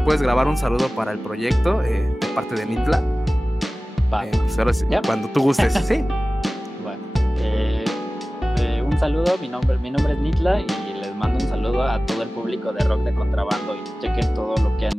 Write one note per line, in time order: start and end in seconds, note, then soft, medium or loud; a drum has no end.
0.00 0.76 G1 medium
0.00 0.42 F#4 medium
0.09 0.75 G3 medium
0.09 0.76 A3 medium
0.09 0.76 C4 medium
0.09 0.76 E4 medium
0.09 0.76 A4 loud
0.09 closed hi-hat medium
0.44 0.97 G4 medium
0.79 1.13 G3 medium
0.79 1.13 A3 medium
0.79 1.13 C4 medium
0.79 1.13 E4 medium
0.79 1.13 A4 medium
0.79 snare loud
0.79 closed hi-hat medium
1.14 1.48 G3 medium
1.14 1.48 A3 medium
1.14 1.48 C4 medium
1.14 1.48 E4 medium
1.14 1.48 A4 medium
1.50 2.12 B1 loud
1.50 1.83 F#3 medium
1.50 1.83 A3 medium
1.50 1.84 B3 medium
1.50 1.84 D4 medium
1.50 2.17 A4 loud
1.50 1.84 A4 loud
1.50 kick loud
1.50 closed hi-hat medium
1.86 2.19 F#3 medium
1.86 2.19 A3 medium
1.86 2.19 B3 medium
1.86 2.20 D4 medium
1.86 2.20 A4 loud
2.21 2.87 F#3 medium
2.21 2.87 A3 medium
2.21 2.87 B3 medium
2.21 2.87 D4 medium
2.21 2.74 G#4 medium
2.21 2.88 B4 loud
2.21 snare loud
2.21 closed hi-hat medium
2.56 closed hi-hat soft
2.76 3.58 A1 medium
2.76 3.24 F#4 medium
2.90 4.06 F#3 medium
2.90 4.06 A3 medium
2.90 4.06 B3 medium
2.90 4.06 D4 medium
2.90 4.06 A4 loud
2.90 kick medium
2.90 closed hi-hat medium
3.27 3.80 A4 medium
3.27 kick medium
3.27 closed hi-hat medium
3.61 snare loud
3.61 closed hi-hat medium
3.98 4.16 B1 medium
3.98 kick medium
4.33 4.94 A1 loud
4.33 4.84 G3 medium
4.33 4.84 A3 medium
4.33 4.84 C4 medium
4.33 4.84 E4 medium
4.33 4.99 A4 loud
4.33 4.85 A4 loud
4.33 kick loud
4.33 closed hi-hat medium
4.68 kick medium
4.89 5.35 G3 medium
4.89 5.36 A3 medium
4.89 5.36 C4 medium
4.89 5.36 E4 medium
4.89 5.36 A4 loud
5.04 5.56 G4 medium
5.04 snare loud
5.04 closed hi-hat medium
5.39 closed hi-hat soft
5.59 6.40 G1 medium
5.59 5.73 G3 medium
5.59 5.73 A3 medium
5.59 5.73 C4 medium
5.59 5.74 E4 medium
5.59 6.07 F#4 medium
5.59 5.74 A4 medium
5.59 kick medium
5.74 6.40 G3 medium
5.74 6.40 A3 medium
5.74 6.40 C4 medium
5.74 6.41 E4 medium
5.74 6.41 A4 loud
5.74 closed hi-hat medium
6.10 6.62 G4 medium
6.44 6.77 G3 medium
6.44 6.78 A3 medium
6.44 6.78 C4 medium
6.44 6.78 E4 medium
6.44 6.78 A4 medium
6.44 snare loud
6.44 closed hi-hat medium
6.79 7.12 G3 medium
6.79 7.13 A3 medium
6.79 7.13 C4 medium
6.79 7.13 E4 medium
6.79 7.13 A4 medium
7.15 7.77 B1 loud
7.15 7.48 F#3 medium
7.15 7.48 A3 medium
7.15 7.48 B3 medium
7.15 7.48 D4 medium
7.15 7.82 A4 loud
7.15 7.49 A4 loud
7.15 kick loud
7.15 closed hi-hat medium
7.36 snare soft
7.51 7.84 F#3 medium
7.51 7.84 A3 medium
7.51 7.84 B3 medium
7.51 7.84 D4 medium
7.51 7.84 A4 loud
7.85 8.52 F#3 medium
7.85 8.52 A3 medium
7.85 8.52 B3 medium
7.85 8.52 D4 medium
7.85 8.38 G#4 medium
7.85 8.52 B4 loud
7.85 snare loud
7.85 closed hi-hat medium
8.21 closed hi-hat soft
8.42 9.23 A1 medium
8.42 8.89 F#4 medium
8.55 9.71 F#3 medium
8.55 9.71 A3 medium
8.55 9.71 B3 medium
8.55 9.71 D4 medium
8.55 9.71 A4 loud
8.55 kick medium
8.55 closed hi-hat medium
8.91 9.44 A4 medium
8.91 kick medium
9.26 snare loud
9.26 closed hi-hat medium
9.63 9.80 B1 medium
9.63 kick medium
9.98 10.59 A1 loud
9.98 10.49 G3 loud
9.98 10.49 A3 medium
9.98 10.49 C4 medium
9.98 10.49 E4 medium
9.98 10.64 A4 loud
9.98 10.49 A4 loud
9.98 kick loud
9.98 closed hi-hat medium
10.33 kick medium
10.54 11.00 G3 medium
10.54 11.00 A3 medium
10.54 11.00 C4 medium
10.54 11.01 E4 medium
10.54 11.01 A4 loud
10.69 11.21 G4 medium
10.69 snare loud
10.69 closed hi-hat medium
11.04 closed hi-hat soft
11.23 12.05 G1 loud
11.23 11.37 G3 medium
11.23 11.38 A3 medium
11.23 11.38 C4 medium
11.23 11.38 E4 medium
11.23 11.71 F#4 medium
11.23 11.39 A4 medium
11.23 kick medium
11.39 12.05 G3 medium
11.39 12.05 A3 medium
11.39 12.05 C4 medium
11.39 12.05 E4 medium
11.39 12.05 A4 loud
11.39 closed hi-hat medium
11.73 12.26 G4 medium
12.08 12.42 G3 medium
12.08 12.42 A3 medium
12.08 12.42 C4 medium
12.08 12.43 E4 medium
12.08 12.43 A4 medium
12.08 snare loud
12.08 closed hi-hat medium
12.44 12.77 G3 medium
12.44 12.77 A3 medium
12.44 12.78 C4 medium
12.44 12.78 E4 medium
12.44 12.78 A4 medium
12.79 13.41 B1 loud
12.79 13.13 F#3 loud
12.79 13.13 A3 medium
12.79 13.13 B3 medium
12.79 13.13 D4 medium
12.79 13.46 A4 loud
12.79 13.13 A4 loud
12.79 kick loud
12.79 closed hi-hat medium
13.16 13.48 F#3 medium
13.16 13.49 A3 medium
13.16 13.49 B3 medium
13.16 13.49 D4 medium
13.16 13.49 A4 loud
13.50 14.16 F#3 medium
13.50 14.16 A3 medium
13.50 14.17 B3 medium
13.50 14.17 D4 medium
13.50 14.03 G#4 medium
13.50 14.17 B4 loud
13.50 snare loud
13.50 closed hi-hat medium
13.86 closed hi-hat soft
14.05 14.19 A1 medium
14.05 14.53 F#4 medium
14.19 14.93 F#3 medium
14.19 14.93 A3 medium
14.19 14.93 B3 medium
14.19 14.93 D4 medium
14.19 14.93 A4 loud
14.19 kick medium
14.19 closed hi-hat medium
14.57 14.75 B1 loud
14.57 14.93 A4 medium
14.57 kick medium
14.57 closed hi-hat medium
14.77 14.90 A1 medium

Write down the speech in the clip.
puedes grabar un saludo para el proyecto eh, de parte de. Nitla. Eh, pues ahora sí, Ya. cuando tú gustes, ¿sí? Bueno, eh, eh, un saludo, mi nombre, mi nombre es Nitla y les mando un saludo a todo el público de Rock de Contrabando y chequen todo lo que han